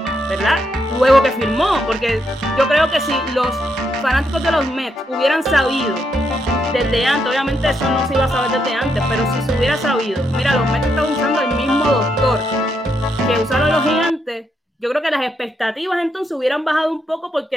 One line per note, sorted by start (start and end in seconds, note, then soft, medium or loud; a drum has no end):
0.05 0.61 D2 medium
0.05 0.38 D5 medium
0.05 high conga soft
0.05 high timbale medium
0.05 long guiro medium
0.40 0.59 D4 medium
0.40 0.59 F4 medium
0.40 0.56 A4 medium
0.40 0.59 A4 medium
0.40 high conga medium
0.40 high timbale medium
0.40 short guiro medium
0.56 0.73 G4 medium
0.56 high timbale medium
0.56 short guiro medium
0.74 1.01 D2 medium
0.74 1.06 A4 medium
0.74 high timbale medium
0.74 long guiro medium
0.91 0.97 D4 medium
0.91 0.97 F4 medium
0.91 0.97 A4 medium
0.91 high conga soft
1.07 1.22 D2 medium
1.07 1.32 D4 medium
1.07 1.32 F4 medium
1.07 1.39 A4 medium
1.07 1.33 A4 medium
1.07 high conga medium
1.07 high timbale medium
1.07 short guiro medium
1.25 high timbale medium
1.25 short guiro medium
1.41 1.95 G1 medium
1.41 2.39 D5 medium
1.41 high conga soft
1.41 high timbale medium
1.41 long guiro medium
1.75 1.93 D4 medium
1.75 1.93 G4 medium
1.75 1.93 A#4 medium
1.75 high conga medium
1.75 high timbale medium
1.75 short guiro medium
1.92 high timbale medium
1.92 short guiro medium
2.08 2.36 G1 medium
2.08 high timbale medium
2.08 long guiro medium
2.25 2.32 D4 medium
2.25 2.32 G4 medium
2.25 2.33 A#4 medium
2.25 high conga soft
2.42 2.56 G1 medium
2.42 2.67 D4 medium
2.42 2.67 G4 medium
2.42 2.67 A#4 medium
2.42 2.59 D5 medium
2.42 high conga medium
2.42 high timbale medium
2.42 short guiro medium
2.59 2.75 C5 medium
2.59 high conga medium
2.59 high timbale medium
2.59 short guiro medium
2.76 3.31 D2 medium
2.76 2.93 D5 medium
2.76 high conga soft
2.76 high timbale medium
2.76 long guiro medium
2.94 3.09 D5 medium
3.10 3.28 D4 medium
3.10 3.28 F4 medium
3.10 3.29 A4 medium
3.10 3.42 C5 medium
3.10 high conga medium
3.10 high timbale medium
3.10 short guiro medium
3.27 high timbale medium
3.27 short guiro medium
3.43 3.71 D2 medium
3.43 5.08 D5 medium
3.43 high timbale medium
3.43 long guiro medium
3.60 3.66 D4 medium
3.60 3.67 F4 medium
3.60 3.67 A4 medium
3.60 high conga soft
3.77 3.91 D2 medium
3.77 4.01 D4 medium
3.77 4.01 F4 medium
3.77 4.01 A4 medium
3.77 high conga medium
3.77 high timbale medium
3.77 short guiro medium
3.94 high timbale medium
3.94 short guiro medium
4.10 4.65 D2 medium
4.10 high timbale medium
4.10 long guiro medium
4.28 high conga medium
4.45 4.63 D4 medium
4.45 4.63 F4 medium
4.45 4.63 A4 medium
4.45 high conga medium
4.45 high timbale medium
4.45 short guiro medium
4.61 high timbale medium
4.61 short guiro medium
4.96 5.02 D4 medium
4.96 5.02 F4 medium
4.96 5.02 G4 medium
5.12 5.36 D4 medium
5.12 5.36 F4 medium
5.12 5.36 A4 medium
5.46 5.60 D2 loud
5.46 5.63 G4 loud
5.46 cowbell loud
5.46 high conga soft
5.46 long guiro medium
5.63 5.97 F4 loud
5.79 5.97 D4 medium
5.79 5.97 F4 medium
5.79 5.97 A4 medium
5.79 high conga medium
5.79 short guiro medium
5.96 6.13 D4 medium
5.96 short guiro medium
6.13 6.40 D2 loud
6.13 6.30 D4 medium
6.13 cowbell medium
6.13 high conga soft
6.13 long guiro medium
6.30 6.35 C4 medium
6.30 6.36 D4 medium
6.30 6.36 F4 medium
6.30 6.36 C5 medium
6.47 6.74 E2 medium
6.47 6.65 C4 medium
6.47 6.71 D4 medium
6.47 6.71 F4 medium
6.47 6.71 A4 medium
6.47 high conga medium
6.47 low timbale medium
6.47 short guiro medium
6.63 6.82 D4 medium
6.63 short guiro medium
6.80 6.94 A1 loud
6.80 cowbell loud
6.80 long guiro medium
6.84 7.14 A3 medium
6.97 low conga medium
7.14 7.32 C#4 medium
7.14 7.32 E4 medium
7.14 7.32 A4 medium
7.14 high conga medium
7.14 short guiro medium
7.31 short guiro medium
7.47 7.74 A1 loud
7.47 cowbell medium
7.47 high conga soft
7.47 long guiro medium
7.64 7.70 C#4 medium
7.64 7.71 E4 medium
7.64 7.71 G4 medium
7.81 8.08 E2 loud
7.81 8.05 C#4 medium
7.81 8.05 E4 medium
7.81 8.05 G4 loud
7.81 high conga medium
7.81 low conga medium
7.81 low timbale medium
7.81 short guiro medium
7.98 short guiro medium
8.14 8.28 F1 loud
8.14 8.21 A4 loud
8.14 cowbell loud
8.14 high conga soft
8.14 long guiro medium
8.31 8.49 F4 loud
8.48 8.66 C4 medium
8.48 8.66 E4 loud
8.48 8.67 F4 medium
8.48 8.67 A4 medium
8.48 high conga medium
8.48 short guiro medium
8.65 8.70 D4 medium
8.65 short guiro medium
8.81 9.09 F1 loud
8.81 8.89 D4 medium
8.81 cowbell medium
8.81 high conga soft
8.81 long guiro medium
8.99 9.05 C4 medium
8.99 9.33 C4 loud
8.99 9.05 F4 medium
8.99 9.05 A4 medium
9.15 9.42 C2 medium
9.15 9.40 C4 medium
9.15 9.40 F4 medium
9.15 9.40 A4 medium
9.15 high conga medium
9.15 low timbale medium
9.15 short guiro medium
9.32 9.40 D4 medium
9.32 short guiro medium
9.49 9.63 F1 loud
9.49 9.82 A3 medium
9.49 cowbell loud
9.49 high conga soft
9.49 long guiro medium
9.65 low conga medium
9.82 10.00 C4 medium
9.82 10.01 F4 medium
9.82 10.01 A4 medium
9.82 high conga medium
9.82 short guiro medium
9.99 short guiro medium
10.16 10.43 F1 loud
10.16 cowbell medium
10.16 high conga soft
10.16 long guiro medium
10.33 10.39 C4 medium
10.33 10.39 F4 medium
10.33 10.39 A4 medium
10.49 10.77 C2 medium
10.49 10.73 C4 medium
10.49 10.66 C4 medium
10.49 10.73 F4 medium
10.49 10.74 A4 medium
10.49 10.66 A4 medium
10.49 high conga medium
10.49 low conga medium
10.49 short guiro medium
10.67 11.31 D4 medium
10.67 11.30 A4 medium
10.67 short guiro medium
10.83 10.97 D2 loud
10.83 cowbell loud
10.83 high conga soft
10.83 long guiro medium
11.16 11.35 D4 medium
11.16 11.35 F4 medium
11.16 11.35 A4 loud
11.16 high conga medium
11.16 short guiro medium
11.33 11.67 F4 medium
11.33 11.65 D5 medium
11.33 short guiro medium
11.51 11.78 D2 loud
11.51 cowbell medium
11.51 high conga soft
11.51 long guiro medium
11.66 11.73 D4 medium
11.66 11.73 F4 medium
11.66 11.85 F4 loud
11.66 11.74 G4 medium
11.66 11.82 D5 medium
11.84 12.11 A1 medium
11.84 12.08 D4 medium
11.84 12.08 F4 medium
11.84 12.16 A4 loud
11.84 12.08 C5 medium
11.84 12.15 F5 medium
11.84 high conga medium
11.84 low timbale medium
11.84 short guiro medium
12.01 short guiro medium
12.17 12.31 A1 loud
12.17 12.81 A4 medium
12.17 12.81 E5 medium
12.17 cowbell loud
12.17 long guiro medium
12.51 12.69 C#4 medium
12.51 12.70 E4 medium
12.51 12.70 A4 medium
12.51 high conga medium
12.51 short guiro medium
12.68 short guiro medium
12.85 13.12 A1 loud
12.85 cowbell medium
12.85 high conga soft
12.85 long guiro medium
13.02 13.08 C#4 medium
13.02 13.08 E4 medium
13.02 13.08 A4 medium
13.19 13.45 G1 medium
13.19 13.42 C#4 medium
13.19 13.42 E4 medium
13.19 13.43 A4 loud
13.19 high conga medium
13.19 low conga medium
13.19 low timbale medium
13.19 short guiro medium
13.35 short guiro medium
13.52 13.66 F1 loud
13.52 13.70 G4 loud
13.52 13.68 C5 loud
13.52 cowbell loud
13.52 high conga soft
13.52 long guiro medium
13.70 13.85 F4 medium
13.70 13.85 D5 medium
13.86 14.03 C4 medium
13.86 14.03 E4 loud
13.86 14.03 F4 medium
13.86 14.04 A4 medium
13.86 14.02 C5 medium
13.86 high conga medium
13.86 short guiro medium
14.03 14.10 D4 loud
14.03 14.10 A4 medium
14.03 short guiro medium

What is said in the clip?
¿verdad? Luego que firmó, porque yo creo que si los fanáticos de los Mets hubieran sabido desde antes, obviamente eso no se iba a saber desde antes, pero si se hubiera sabido, mira, los Mets estaban usando el mismo doctor que usaron los gigantes, yo creo que las expectativas entonces hubieran bajado un poco porque